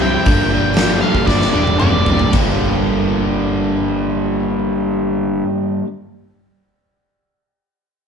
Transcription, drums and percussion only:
0.26 kick, open hi-hat
0.77 snare, open hi-hat
1.15 kick
1.27 kick, snare
1.41 snare
1.67 high tom
1.80 mid tom
2.06 floor tom
2.19 floor tom
2.33 kick, crash

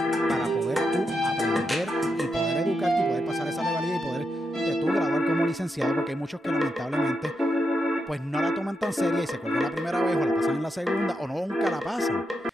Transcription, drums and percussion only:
0.13 closed hi-hat, cabasa, high woodblock, shaker
0.30 kick, shaker
0.45 shaker
0.61 shaker
0.76 cross-stick, closed hi-hat, cabasa, high woodblock, shaker
0.93 shaker
1.08 shaker
1.24 shaker
1.39 closed hi-hat, cabasa, shaker
1.56 kick, cross-stick, shaker
1.71 cross-stick, clap, shaker
1.88 high woodblock, shaker
2.03 closed hi-hat, cabasa, shaker
2.19 cross-stick, shaker
5.82 cross-stick
6.61 cross-stick
6.76 cross-stick
7.25 cross-stick
8.83 cross-stick
9.29 cross-stick
9.61 cross-stick
9.77 cross-stick
10.87 cross-stick
11.67 cross-stick
11.81 cross-stick
12.30 cross-stick

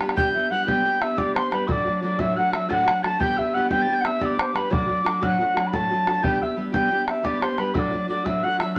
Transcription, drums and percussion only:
0.01 bodhran
0.09 bodhran
0.17 bodhran
0.68 bodhran
1.02 bodhran
1.18 bodhran
1.36 bodhran
1.52 bodhran
1.69 bodhran
1.86 bodhran
2.19 bodhran
2.53 bodhran
2.70 bodhran
2.88 bodhran
3.04 bodhran
3.20 bodhran
3.38 bodhran
3.71 bodhran
4.05 bodhran
4.21 bodhran
4.39 bodhran
4.56 bodhran
4.73 bodhran
4.90 bodhran
5.06 bodhran
5.23 bodhran
5.57 bodhran
5.73 bodhran
6.07 bodhran
6.24 bodhran
6.42 bodhran
6.74 bodhran
7.08 bodhran
7.25 bodhran
7.42 bodhran
7.58 bodhran
7.75 bodhran
7.93 bodhran
8.26 bodhran
8.60 bodhran

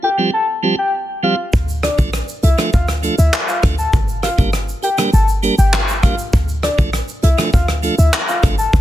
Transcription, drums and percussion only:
1.53 kick, shaker
1.68 shaker
1.83 cross-stick, closed hi-hat, shaker
1.99 kick, shaker
2.13 cross-stick, shaker
2.28 shaker
2.43 closed hi-hat, shaker
2.58 cross-stick, shaker
2.73 kick, shaker
2.88 cross-stick, shaker
3.03 closed hi-hat, shaker
3.19 shaker
3.34 clap, shaker
3.48 shaker
3.63 kick, cross-stick, closed hi-hat, shaker
3.78 shaker
3.93 kick, shaker
4.08 shaker
4.23 cross-stick, closed hi-hat, shaker
4.38 kick, shaker
4.53 cross-stick, shaker
4.68 shaker
4.83 closed hi-hat, shaker
4.98 cross-stick, shaker
5.13 shaker
5.28 shaker
5.43 closed hi-hat, shaker
5.59 shaker
5.73 cross-stick, clap, shaker
5.88 shaker
6.03 kick, cross-stick, closed hi-hat, shaker
6.18 shaker
6.33 kick, shaker
6.48 shaker
6.63 cross-stick, closed hi-hat, shaker
6.79 kick, shaker
6.93 cross-stick, shaker
7.08 shaker
7.23 closed hi-hat, shaker
7.38 cross-stick, shaker
7.53 kick, shaker
7.68 cross-stick, shaker
7.83 closed hi-hat, shaker
7.99 shaker
8.14 clap, shaker
8.29 shaker
8.43 kick, cross-stick, closed hi-hat, shaker
8.58 shaker
8.73 kick, shaker

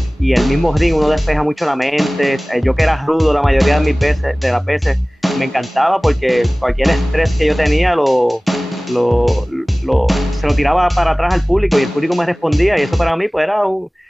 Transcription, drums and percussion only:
0.36 snare, open hi-hat
0.77 kick, open hi-hat
1.02 snare
1.18 open hi-hat
1.58 open hi-hat
1.82 closed hi-hat
1.98 snare, open hi-hat
2.23 snare
2.39 open hi-hat
2.63 kick
2.79 kick, open hi-hat
3.20 kick, open hi-hat
3.44 kick
3.60 snare, open hi-hat
3.84 closed hi-hat
4.01 kick, open hi-hat
4.42 open hi-hat
4.82 open hi-hat
5.23 snare, open hi-hat
5.63 open hi-hat
6.04 kick, open hi-hat
6.29 snare
6.44 kick, open hi-hat
6.85 snare, open hi-hat
7.25 kick, open hi-hat
7.50 snare
7.66 open hi-hat
8.06 open hi-hat
8.30 closed hi-hat
8.47 snare, open hi-hat
8.72 snare
8.87 open hi-hat
9.11 kick
9.28 kick, open hi-hat
9.68 kick, open hi-hat
9.92 kick
10.09 snare, open hi-hat
10.33 closed hi-hat
10.50 kick, open hi-hat
10.90 open hi-hat
11.31 open hi-hat
11.71 snare, open hi-hat
12.12 open hi-hat
12.52 kick, open hi-hat
12.77 snare
12.93 kick, open hi-hat

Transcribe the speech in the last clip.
y el mismo ring, uno despeja mucho la mente, yo que era rudo la mayoría de mis veces, de las veces, me encantaba porque cualquier estrés que yo tenía lo, lo, lo- se lo tiraba para atrás al público y el público me respondía y eso para mí pues era un,